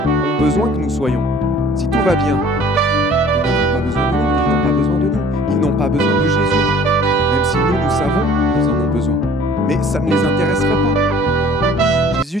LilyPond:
<<
  \new Staff \with { instrumentName = "Horn section" } { \time 12/8 \key g \major \tempo 4. = 118 <d' fis'>2 r2. r8 <d' g'>8~ | <d' g'>4 <fis' a'>8 <g' b'>8 <b' d''>4 <b' e''>8 <b' d''>8 <g' b'>4 r8 <e' g'>8 | <d' fis'>2. r2 r8 <g' b'>8~ | <g' b'>4 <g' b'>4 <b' d''>8 <g' b'>4. <fis' a'>8 <e' g'>4 <e' g'>8 |
<d' fis'>2 r2. r8 <g' b'>8~ | <g' b'>4 <g' b'>4 <b' d''>8 <g' b'>4. <b' d''>8 <b' e''>4 <c'' e''>8 | }
  \new Staff \with { instrumentName = "Clean electric guitar" } { \time 12/8 \key g \major << { d'8 d'2~ d'8 e'8 c'2~ c'8 | d'8 d'8 b8 d'4 d'8 b4 g8 b8 g8 b8 | d'8 b16 d'16 d'8 d'8 r8 d'8 c'8 e'8 a2 | d'8 g'8 b8 d'8 b8 b16 r16 b8 g'8 g8 b8 g8 b8 |
<a d'>8 d'8 d'2 c'8 e'8 a2 | d'8 g'8 b8 d'8 b8 d'8 b8 g'8 g2 | } \\ { d4 a4 a,4 c4 e8 c8 b,8 a,8 | g,4 d4 g,4 e,4 e4 b,4 | d4 a4 a,4 c4 e8 c8 b,8 a,8 | g,4 d4 g,4 e,4 e4 b,4 |
d4 a8 fis8 e8 d8 c4 e8 c8 b,8 a,8 | g,4 d4 g,4 e,4 e8 a,8 b,8 c8 | } >> }
  \new Staff \with { instrumentName = "Fingered electric bass" } { \clef bass \time 12/8 \key g \major d,8 r8 d,8 d,4. c,4 c,8 c,4. | g,,4 g,,8 g,,4. e,,4 b,,8 e,,4 c,8 | d,4 d,8 d,4. c,4 g,8 c,4 g,8 | g,,4 g,,8 g,,4. e,,4 b,,8 e,,4 b,,8 |
d,4 d,8 d,4. c,4 g,8 c,4 g,8 | g,,4 g,,8 g,,4. e,,4 b,,8 e,,4 b,,8 | }
>>